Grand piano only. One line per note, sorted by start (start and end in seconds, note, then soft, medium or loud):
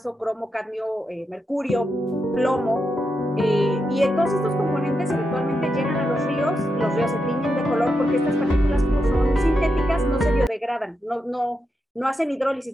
1.69 2.76 G3 medium
1.90 2.97 B3 medium
2.12 2.95 D4 medium
2.33 2.75 F#4 medium
2.55 3.61 G4 loud
2.76 3.82 F#4 medium
2.97 3.80 D4 medium
3.18 3.59 B3 medium
3.39 4.46 G3 loud
3.61 4.67 B3 medium
3.82 4.66 D4 medium
4.04 4.44 F#4 medium
4.25 5.10 G4 loud
4.46 5.10 F#4 medium
4.67 5.10 D4 medium
4.88 5.10 B3 medium
5.10 6.16 E3 loud
5.31 6.38 G3 medium
5.52 6.36 B3 medium
5.74 6.15 D4 medium
5.95 7.01 E4 loud
6.16 7.23 D4 medium
6.38 7.21 B3 medium
6.59 7.00 G3 medium
6.80 7.87 E3 medium
7.01 8.08 G3 medium
7.23 8.06 B3 medium
7.44 7.85 D4 medium
7.65 8.50 E4 medium
7.86 8.50 D4 medium
8.08 8.50 B3 medium
8.29 8.49 G3 medium
8.50 9.57 G3 medium
8.71 9.78 B3 medium
8.93 9.76 D4 medium
9.14 9.55 F#4 medium
9.36 10.42 G4 loud
9.57 10.47 F#4 medium
9.78 10.47 D4 medium
9.99 10.40 B3 medium
10.20 10.47 G3 medium
10.42 10.47 B3 medium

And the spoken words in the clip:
cromo, cadmio, eh, mercurio, plomo, eh, y todos estos componentes eventualmente llegan a los ríos, los ríos se tiñen de color porque estas partículas como son sintéticas no se biodegradan, no, no, no hacen hidrólisis,